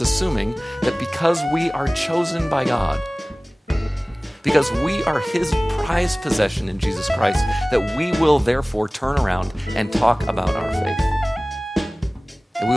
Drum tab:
CC |-------|-------|x------|-------|
HH |xxxxxxx|xxxxxxx|-xxxxxx|xxxxxxx|
SD |---o--o|---o-o-|--oo--o|--oo--o|
BD |o------|o-o----|o---o--|o---oo-|

CC |-------|-------|-------|
HH |xxxxxxx|xxxxxxx|xxxxxxx|
SD |--oo---|--oo---|---o---|
BD |o---o--|o---oo-|o---o--|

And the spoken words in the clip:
assuming that because we are chosen by God, because we are his prized possession in Jesus Christ, that we will therefore turn around and talk about our faith. That we